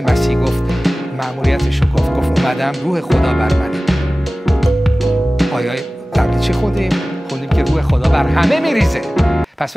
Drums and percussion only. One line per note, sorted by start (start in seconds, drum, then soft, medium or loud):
0.08 kick loud
0.08 closed hi-hat medium
0.47 closed hi-hat medium
0.69 snare soft
0.85 snare loud
0.85 closed hi-hat medium
1.22 closed hi-hat medium
1.44 kick medium
1.44 closed hi-hat soft
1.60 closed hi-hat medium
1.82 kick medium
1.98 kick medium
1.98 closed hi-hat medium
2.36 snare loud
2.36 closed hi-hat medium
2.74 closed hi-hat medium
3.12 kick loud
3.12 closed hi-hat medium
3.50 kick medium
3.50 closed hi-hat medium
3.73 snare soft
3.88 snare loud
3.88 closed hi-hat medium
4.26 closed hi-hat medium
4.48 kick medium
4.48 closed hi-hat soft
4.63 kick loud
4.63 closed hi-hat medium
4.86 kick medium
5.01 closed hi-hat medium
5.39 snare loud
5.39 closed hi-hat medium
5.77 closed hi-hat medium
6.15 kick loud
6.15 closed hi-hat medium
6.53 closed hi-hat medium
6.91 snare loud
6.91 closed hi-hat medium
7.30 closed hi-hat medium
7.51 kick medium
7.66 closed hi-hat medium
7.89 kick loud
8.04 kick medium
8.04 closed hi-hat medium
8.43 snare loud
8.43 closed hi-hat medium
8.81 kick medium
8.81 closed hi-hat medium
9.03 closed hi-hat soft
9.18 kick loud
9.18 closed hi-hat medium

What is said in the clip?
مسیح گفت معموریتش رو گفت. گفت اومدم روح خدا بر منه. آیه قبلی چی خوندیم؟ خوندیم که روح خدا بر همه میریزه. پس